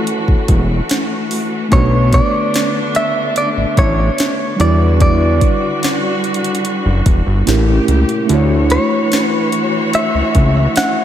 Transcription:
0.00 1.68 E3 medium
0.00 1.66 A3 medium
0.00 4.56 A3 medium
0.00 1.67 C#4 medium
0.00 1.68 E4 medium
0.00 1.68 F#4 medium
0.00 1.69 F#4 medium
0.00 1.27 A4 medium
0.00 1.73 C#5 medium
0.07 closed hi-hat medium
0.28 0.36 E1 soft
0.28 kick medium
0.48 0.81 E1 medium
0.48 kick loud
0.48 closed hi-hat medium
0.89 snare loud
0.89 closed hi-hat medium
1.31 open hi-hat medium
1.69 2.20 B1 loud
1.69 4.56 D3 medium
1.69 4.54 A3 medium
1.69 4.55 B3 medium
1.69 4.57 D4 medium
1.69 4.56 D4 medium
1.69 kick loud
1.69 closed hi-hat medium
1.73 4.57 F#4 medium
1.73 4.58 B4 medium
1.73 2.14 C#5 medium
2.13 2.96 D5 loud
2.13 kick loud
2.13 closed hi-hat medium
2.54 snare loud
2.54 closed hi-hat medium
2.95 3.37 E5 loud
2.95 closed hi-hat medium
3.36 3.49 D5 loud
3.36 closed hi-hat medium
3.57 3.65 A1 medium
3.77 4.10 A1 medium
3.77 4.60 C#5 loud
3.77 kick loud
3.77 closed hi-hat medium
4.18 snare loud
4.18 closed hi-hat medium
4.56 5.41 E2 medium
4.56 7.44 D3 medium
4.56 7.42 G3 medium
4.56 7.44 G3 medium
4.56 7.43 D4 medium
4.56 7.43 E4 medium
4.56 7.44 F#4 medium
4.56 closed hi-hat medium
4.61 7.44 F#4 medium
4.61 7.45 B4 medium
4.61 5.00 D5 loud
5.00 6.20 D5 medium
5.00 kick loud
5.00 closed hi-hat medium
5.41 kick medium
5.41 closed hi-hat medium
5.83 snare loud
5.83 closed hi-hat medium
6.24 closed hi-hat soft
6.34 closed hi-hat medium
6.44 closed hi-hat medium
6.55 closed hi-hat medium
6.65 closed hi-hat medium
6.86 7.02 F#1 medium
7.06 7.22 E1 medium
7.06 kick loud
7.06 closed hi-hat medium
7.27 7.43 G1 medium
7.46 7.80 A1 loud
7.46 8.28 A#2 medium
7.46 8.28 C#3 medium
7.46 8.25 A3 medium
7.46 8.29 C#4 medium
7.46 8.28 E4 medium
7.46 8.29 G4 medium
7.46 8.30 G4 medium
7.46 8.31 A#4 medium
7.46 snare loud
7.46 closed hi-hat medium
7.88 8.04 C#2 medium
7.88 closed hi-hat medium
8.09 closed hi-hat soft
8.26 8.78 D2 loud
8.26 11.05 E3 medium
8.26 11.05 A3 medium
8.26 11.05 D4 medium
8.26 11.05 E4 medium
8.26 11.05 F#4 medium
8.26 11.05 C#5 medium
8.26 closed hi-hat medium
8.32 11.05 F#4 medium
8.32 11.05 C#5 medium
8.70 9.28 C#5 loud
8.70 closed hi-hat medium
9.12 snare loud
9.12 closed hi-hat medium
9.28 9.49 B4 loud
9.52 closed hi-hat medium
9.93 10.73 E5 loud
9.93 closed hi-hat medium
10.14 10.23 C#2 medium
10.35 10.67 C#2 medium
10.35 kick loud
10.35 closed hi-hat medium
10.76 11.05 F#5 loud
10.76 snare loud
10.76 closed hi-hat medium

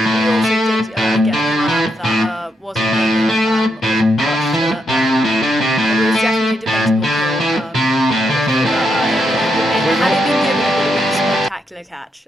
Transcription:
0.06 0.42 A2 loud
0.44 0.79 A3 loud
0.79 muted overdriven electric guitar stroke medium
0.97 1.14 A2 loud
1.16 1.30 A2 medium
1.33 1.68 D3 medium
1.68 1.86 E3 loud
1.87 muted overdriven electric guitar stroke medium
2.05 2.22 A2 loud
2.76 2.92 A2 loud
2.93 3.29 A2 loud
3.29 3.64 A3 loud
3.65 muted overdriven electric guitar stroke medium
3.83 3.99 A2 loud
4.00 4.15 A2 medium
4.18 4.53 D3 loud
4.53 4.71 E3 loud
4.72 muted overdriven electric guitar stroke medium
4.89 5.24 C3 loud
5.24 5.42 A2 loud
5.42 5.60 D3 medium
5.61 5.78 C3 loud
5.78 6.13 A2 loud
6.14 6.50 A3 loud
6.50 muted overdriven electric guitar stroke medium
6.67 6.85 A2 loud
6.86 7.00 A2 medium
7.03 7.39 D3 medium
7.40 7.57 E3 loud
7.58 muted overdriven electric guitar stroke medium
7.75 8.10 C3 loud
8.11 8.28 A2 loud
8.30 8.46 D3 medium
8.48 8.64 C3 loud
8.65 8.81 A2 medium
8.65 8.82 E3 medium
8.65 8.83 C4 loud
8.65 8.84 E4 loud
8.65 8.84 A4 loud
8.83 9.00 A2 medium
8.83 9.02 E3 medium
8.83 9.01 C4 medium
8.83 9.02 E4 medium
8.83 9.03 A4 loud
9.02 9.17 A2 medium
9.02 9.18 E3 medium
9.02 9.19 C4 medium
9.02 9.19 E4 medium
9.02 9.19 A4 medium
9.18 9.35 A2 loud
9.18 9.36 E3 loud
9.18 9.37 C4 medium
9.18 9.37 E4 loud
9.18 9.38 A4 loud
9.36 9.52 A2 medium
9.36 9.53 E3 medium
9.36 9.54 C4 medium
9.36 9.55 E4 medium
9.36 9.55 A4 medium
9.54 9.71 A2 medium
9.54 9.72 E3 medium
9.54 9.72 C4 loud
9.54 9.73 E4 loud
9.54 9.74 A4 medium
9.72 9.88 A2 medium
9.72 9.89 E3 medium
9.72 9.90 C4 medium
9.72 9.90 E4 medium
9.72 9.91 A4 loud
9.90 10.06 A2 medium
9.90 10.07 E3 medium
9.90 10.07 C4 medium
9.90 10.07 E4 medium
9.90 10.07 A4 medium
10.06 10.23 G2 medium
10.06 10.24 D3 medium
10.06 10.25 G3 loud
10.06 10.25 B3 medium
10.06 10.25 D4 loud
10.06 10.26 G4 loud
10.24 10.41 G2 loud
10.24 10.42 D3 loud
10.24 10.43 G3 medium
10.24 10.43 B3 loud
10.24 10.44 D4 loud
10.24 10.44 G4 loud
10.42 10.59 G2 medium
10.42 10.59 D3 medium
10.42 10.60 G3 medium
10.42 10.61 B3 medium
10.42 10.61 D4 medium
10.42 10.62 G4 medium
10.60 10.77 G2 loud
10.60 10.77 D3 medium
10.60 10.78 G3 loud
10.60 10.79 B3 loud
10.60 10.79 D4 loud
10.60 10.80 G4 loud
10.78 10.94 G2 medium
10.78 10.96 D3 medium
10.78 10.96 G3 medium
10.78 10.97 B3 loud
10.78 10.97 D4 medium
10.78 10.98 G4 loud
10.96 11.13 G2 loud
10.96 11.13 D3 medium
10.96 11.15 G3 loud
10.96 11.15 B3 loud
10.96 11.16 D4 loud
10.96 11.16 G4 loud
11.14 11.30 G2 medium
11.14 11.31 D3 medium
11.14 11.32 G3 medium
11.14 11.32 B3 medium
11.14 11.33 D4 medium
11.14 11.34 G4 medium
11.31 11.49 G2 medium
11.31 11.49 D3 medium
11.31 11.49 G3 medium
11.31 11.49 B3 medium
11.31 11.49 D4 medium
11.31 11.49 G4 loud

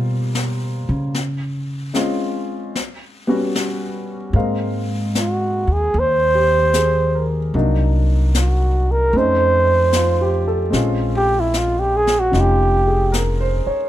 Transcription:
0.00 0.85 B2 medium
0.00 0.30 G3 soft
0.00 0.30 A#3 soft
0.00 0.31 F4 medium
0.00 0.30 C5 soft
0.35 snare medium
0.89 1.91 C#3 medium
1.14 brush sweep soft
1.14 snare soft
1.94 2.74 G#3 soft
1.94 2.74 C4 soft
1.94 2.75 C#4 soft
1.94 2.75 F4 medium
1.94 snare soft
2.75 brush sweep soft
2.75 snare soft
3.27 3.51 G3 soft
3.27 3.52 B3 soft
3.27 3.52 C#4 soft
3.27 3.52 F#4 soft
3.56 snare medium
4.33 5.63 G#2 medium
4.33 7.54 G#3 soft
4.33 7.54 A#3 soft
4.33 7.54 C4 soft
4.33 7.55 F5 soft
4.33 brush sweep soft
5.15 snare soft
5.15 hi-hat pedal soft
5.20 5.74 F#4 medium
5.67 5.92 D#2 medium
5.73 6.01 G#4 medium
5.94 7.50 D#2 medium
5.94 brush sweep soft
5.99 7.30 C5 medium
6.35 6.91 G4 soft
6.74 7.37 G#4 soft
6.74 snare soft
6.74 hi-hat pedal medium
7.15 7.71 A#4 soft
7.54 9.10 C2 medium
7.54 9.14 F#3 soft
7.54 9.14 A#3 soft
7.54 9.14 D4 soft
7.54 9.15 D#4 soft
7.54 brush sweep soft
8.35 snare soft
8.35 hi-hat pedal soft
8.40 8.93 F#4 medium
8.91 9.19 A#4 medium
9.13 10.69 F2 medium
9.13 10.73 A3 soft
9.13 10.70 C4 soft
9.13 10.71 C#4 soft
9.13 brush sweep soft
9.18 10.75 D#4 soft
9.18 10.49 C5 medium
9.93 10.44 F4 soft
9.93 snare soft
9.93 hi-hat pedal soft
10.21 10.62 G4 soft
10.48 10.88 A4 soft
10.70 12.28 A#1 medium
10.70 13.88 G#3 soft
10.70 13.88 C4 soft
10.70 12.30 C#4 soft
10.70 brush sweep soft
10.70 snare soft
10.75 12.34 F4 soft
11.17 11.42 G4 medium
11.40 11.60 E4 medium
11.54 snare soft
11.54 hi-hat pedal soft
11.58 11.81 F4 medium
11.79 11.98 G4 medium
11.97 12.21 G#4 medium
12.07 snare soft
12.20 12.42 F#4 medium
12.31 13.62 F1 medium
12.31 13.88 C#4 soft
12.31 13.88 D#4 soft
12.31 13.88 F4 soft
12.31 brush sweep soft
12.31 snare soft
12.41 13.16 G4 medium
12.87 13.28 G#4 soft
13.12 13.62 A#4 soft
13.12 snare soft
13.12 hi-hat pedal soft
13.40 13.81 C5 soft
13.66 13.88 C#5 soft
13.66 muted upright bass stroke soft

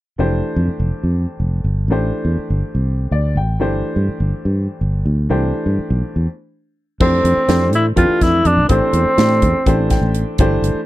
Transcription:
0.18 0.40 F1 medium
0.18 1.86 E3 medium
0.18 1.86 A3 soft
0.18 1.87 D4 soft
0.18 1.87 G4 soft
0.18 1.87 C5 medium
0.56 0.67 F2 medium
0.68 muted fingered electric bass stroke soft
0.80 0.91 F1 medium
1.03 1.25 F2 medium
1.40 1.62 F1 medium
1.64 1.86 G1 medium
1.88 2.10 A1 medium
1.88 3.57 E3 soft
1.88 3.57 A3 soft
1.88 3.58 D4 soft
1.88 3.58 G4 soft
1.88 3.58 C5 medium
2.25 2.36 E2 medium
2.38 muted fingered electric bass stroke soft
2.50 2.61 G1 medium
2.75 3.07 C2 medium
3.11 3.37 D2 medium
3.11 3.35 D5 medium
3.35 3.60 A1 medium
3.35 3.59 G5 medium
3.59 3.81 G1 medium
3.59 5.27 E3 medium
3.59 5.27 A3 soft
3.59 5.27 D4 soft
3.59 5.27 G4 medium
3.59 5.28 C5 medium
3.96 4.07 G2 medium
4.08 muted fingered electric bass stroke soft
4.20 4.31 G1 medium
4.45 4.66 G2 medium
4.81 5.02 G1 medium
5.05 5.27 D2 medium
5.29 5.51 C2 medium
5.29 6.25 E3 medium
5.29 6.25 A3 soft
5.29 6.26 D4 medium
5.29 6.26 G4 medium
5.29 6.26 C5 medium
5.66 5.77 G2 medium
5.79 muted fingered electric bass stroke soft
5.90 6.01 B1 medium
6.16 6.26 E2 medium
7.00 7.21 F2 medium
7.00 7.39 E3 medium
7.00 7.39 A3 medium
7.00 7.69 C4 medium
7.00 7.39 D4 medium
7.00 7.39 G4 medium
7.00 7.40 C5 medium
7.00 kick loud
7.00 crash medium
7.24 7.35 F2 medium
7.24 closed hi-hat medium
7.37 muted fingered electric bass stroke soft
7.48 7.73 F2 medium
7.48 7.85 E3 medium
7.48 7.86 A3 medium
7.48 7.86 D4 medium
7.48 7.86 G4 soft
7.48 7.86 C5 medium
7.48 snare medium
7.48 closed hi-hat medium
7.73 7.94 A2 medium
7.73 7.86 E4 medium
7.73 closed hi-hat medium
7.96 8.07 F2 medium
7.96 8.68 E3 medium
7.96 8.69 A3 soft
7.96 8.69 D4 medium
7.96 8.24 F4 medium
7.96 8.70 G4 medium
7.96 8.70 B4 medium
7.96 kick medium
7.96 closed hi-hat medium
8.09 muted fingered electric bass stroke soft
8.21 8.42 F2 medium
8.21 8.48 E4 medium
8.21 kick medium
8.21 snare soft
8.21 closed hi-hat medium
8.45 8.58 F2 medium
8.45 8.68 D4 medium
8.45 closed hi-hat medium
8.57 8.68 C2 medium
8.68 8.80 A1 medium
8.68 9.08 E3 medium
8.68 9.09 A3 medium
8.68 10.10 C4 medium
8.68 9.09 D4 medium
8.68 9.09 G4 medium
8.68 9.09 C5 medium
8.68 kick medium
8.68 closed hi-hat medium
8.93 9.04 E2 medium
8.93 closed hi-hat medium
9.05 muted fingered electric bass stroke soft
9.17 9.43 A2 medium
9.17 9.55 E3 medium
9.17 9.55 A3 medium
9.17 9.55 D4 medium
9.17 9.55 G4 medium
9.17 9.55 D5 medium
9.17 snare medium
9.17 closed hi-hat medium
9.42 9.52 E2 medium
9.42 kick medium
9.42 closed hi-hat medium
9.66 9.97 A1 medium
9.66 10.37 E3 medium
9.66 10.38 A3 medium
9.66 10.39 D4 medium
9.66 10.39 G4 medium
9.66 10.39 C5 medium
9.66 kick medium
9.66 closed hi-hat medium
9.90 10.36 G5 medium
9.90 kick medium
9.90 snare soft
9.90 closed hi-hat medium
10.01 10.23 A1 medium
10.14 closed hi-hat medium
10.38 10.60 G1 medium
10.38 10.78 E3 medium
10.38 10.78 A3 medium
10.38 10.78 D4 medium
10.38 10.78 G4 medium
10.38 10.78 C5 medium
10.38 kick medium
10.38 closed hi-hat medium
10.62 10.73 G1 medium
10.62 closed hi-hat medium
10.75 muted fingered electric bass stroke soft

